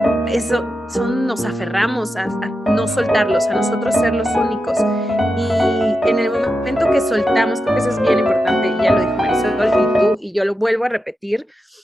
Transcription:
<<
  \new Staff \with { instrumentName = "Upright piano" } { \time 3/4 \key fis \mixolydian \tempo 4 = 142 dis''2.~ | dis''2 r4 | dis''8. cis''16 dis''8 e''8 fis''8. e''16 | dis''8. fis''16 gis''8. e''16 dis''8. e''16 |
fis''8. e''16 fis''8 e''8 dis''8. cis''16~ | cis''8. e''16 dis''8. cis''16 fis''4 | \key b \phrygian d''8. c''16 d''8 e''8 fis''8. e''16 | dis''8. g''16 fis''8. e''16 dis''8 dis''8 | }
  \new Staff \with { instrumentName = "Upright piano" } { \time 3/4 \key fis \mixolydian dis,4 <ais ais'>4 <g ais ais'>4 | ais,4 <ais ais'>4 <g ais ais'>4 | gis,,4 <b gis'>4 <gis b gis'>4 | dis,4 <b gis'>4 <gis b gis'>4 |
fis,,4 <cis' fis'>4 <ais cis' fis'>4 | cis,4 <cis' fis'>4 <ais cis' fis'>4 | \key b \phrygian a,,4 <c' fis'>4 <a c' fis'>4 | b,,4 <b fis'>4 <a b fis'>4 | }
>>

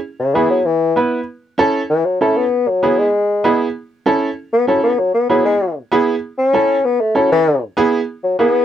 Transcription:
<<
  \new Staff \with { instrumentName = "Upright piano" } { \time 4/4 \key a \major \tempo 4 = 194 r4 <b e' gis'>8 r4. <b e' b'>8 r8 | r4 <cis' e' a'>8 r4. <cis' e' a'>8 r8 | r4 <b e' gis'>8 r4. <b e' gis'>8 r8 | r4 <cis' e' a'>8 r4. <cis' e' a'>8 r8 |
r4 <b e' gis'>8 r4. <b e' gis'>8 r8 | r4 <cis' e' a'>8 r4. <cis' e' a'>8 r8 | r4 <b e' gis'>8 r4. <b e' gis'>8 r8 | }
  \new Staff \with { instrumentName = "Bassoon" } { \clef bass \time 4/4 \key a \major r8 cis8 e8 fis8 e4 r4 | r2 e8 fis8 a8 b8~ | b8 fis4 gis2 r8 | r2 r8 b8 fis8 b8 |
fis8 b8 fis8 gis4 r4. | r8 cis'4. b8 a8 fis8 e8~ | e8 r2 fis8 b4 | }
>>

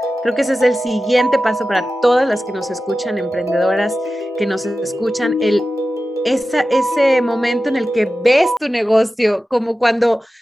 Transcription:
\new Staff \with { instrumentName = "Music box" } { \time 3/4 \key e \minor \tempo 4 = 105 << { fis''4 a''4 b''4 | a''4. g''8 fis''4 | e''2 r4 | r2. |
r2. | } \\ { b'16 fis''16 dis''16 fis''16 b'16 dis''16 fis''16 dis''16 b'16 fis''16 dis''16 fis''16 | e'16 g''16 b'16 g''16 a'16 fis''16 c''16 fis''16 b'16 dis''16 b'16 dis''16 | e'16 b'16 g'16 b'16 e'16 g'16 b'16 g'16 e'16 b'16 g'16 b'16 | \tuplet 3/2 { dis'8 b'8 fis''8 b'8 a'8 b'8 c''8 b'8 b''8 } |
\tuplet 3/2 { e'8 b'8 g''8 b'8 a'8 b'8 c''8 b'8 b''8 } | } >> }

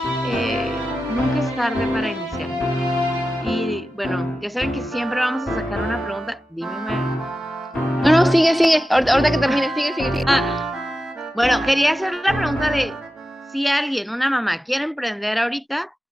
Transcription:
<<
  \new Staff \with { instrumentName = "Violin section" } { \time 4/4 \key f \major \tempo 4 = 105 e'8 g'16 f'16 e'8 d'4 c'4 e'8 | f'2. r4 | \key d \minor r1 | r1 |
r1 | r1 | }
  \new Staff \with { instrumentName = "Bandoneon" } { \time 4/4 \key f \major <bes c' e'>8 <bes c' e'>4. <bes c' e'>8 r8 <bes c' e'>8 r8 | <a c' f'>8 <a c' f'>4. <a c' f'>8 r8 <a c' f'>8 r8 | \key d \minor <a d' f'>8 r4 <a d' f'>8 <a d' f'>8 r4. | <a ees' f'>8 r4 <a ees' f'>8 <a ees' f'>8 r4. |
<bes d' g'>8 r4 <bes d' g'>8 <bes d' g'>8 r4. | <a cis' e'>8 r4 <a cis' e'>8 <a cis' e'>8 r4. | }
  \new Staff \with { instrumentName = "Bandoneon" } { \time 4/4 \key f \major r1 | r1 | \key d \minor r8 <bes d'>4 <c' e'>8 <a d'>4 r8 <a c'>8~ | <a c'>8 <f a>4 <g bes>8 <a c'>4. r8 |
r8 <c' e'>4 <bes d'>8 <d' f'>8. <c' e'>8. <bes d'>8 | <a cis'>4 <cis' e'>16 <bes d'>16 <a cis'>8 <a cis'>8 <bes d'>16 <cis' e'>16 <a cis'>8. r16 | }
  \new Staff \with { instrumentName = "Upright piano" } { \clef bass \time 4/4 \key f \major <c, c g bes e'>8 <g,, g, c g bes e'>4. <c, c g bes e'>8 r8 <g,, g, c g bes e'>8 r8 | <f, c f a f'>8 <c, c f a f'>4. <f, c f a f'>8 r8 <c, c f a f'>8 r8 | \key d \minor <d, d f a f'>8 r4 <a,, a, d f a f'>8 <d, d f a f'>8 r4. | <c, c ees a c' f'>8 r4 <c, c ees a c' f'>8 <c, c ees a c' f'>8 r4 r32 g,,32 gis,,32 a,,32 |
<bes,, bes, f bes d' g'>8 r4 <f,, f, f bes d' g'>8 <bes,, bes, f bes d' g'>8 r4. | <a,, a, e a cis' a'>8 r4 <e,, e, e a cis' a'>8 <a,, a, e a cis' a'>8 r4. | }
  \new Staff \with { instrumentName = "Upright bass" } { \clef bass \time 4/4 \key f \major c,16. r32 g,,4~ g,,16. r32 c,16. r8 r32 g,,16. r8 r32 | f,16. r32 c,4~ c,16. r32 f,16. r8 r32 c,16. r8 r32 | \key d \minor d,16. r4 r32 a,,16. r32 d,16. r4. r32 | c,16. r4 r32 c,16. r32 c,16. r4 r16 g,,32 gis,,32 a,,32 |
bes,,16. r4 r32 f,,16. r32 bes,,16. r4. r32 | a,,16. r4 r32 e,,16. r32 a,,16. r4. r32 | }
>>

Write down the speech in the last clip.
eh, nunca es tarde para iniciar. Y bueno, ya saben que siempre vamos a sacar una pregunta. Dime, María. No, no, sigue, sigue. Ahorita, que termine, sigue, sigue, sigue. Ah, bueno, quería hacer la pregunta de si alguien, una mamá, quiere emprender ahorita,